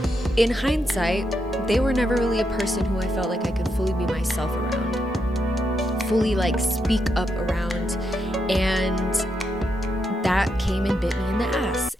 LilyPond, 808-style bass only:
\new Staff \with { instrumentName = "808-style bass" } { \clef bass \time 4/4 \key fis \minor \tempo 4 = 141 fis,,8 fis,,4 fis,,4.~ fis,,16 gis,,16. fis,,16. | fis,,2~ fis,,8 fis,,4 r8 | b,,8 b,,4 b,,2~ b,,8 | b,,2~ b,,8 b,,4. |
fis,,8 fis,,4 fis,,4.~ fis,,16 gis,,16. fis,,16. | fis,,2~ fis,,8 fis,,4 r8 | b,,8 b,,4 b,,2~ b,,8 | }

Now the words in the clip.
in hindsight, they were never really a person who I felt like I could fully be myself around, fully like speak up around. And that came and bit me in the ass.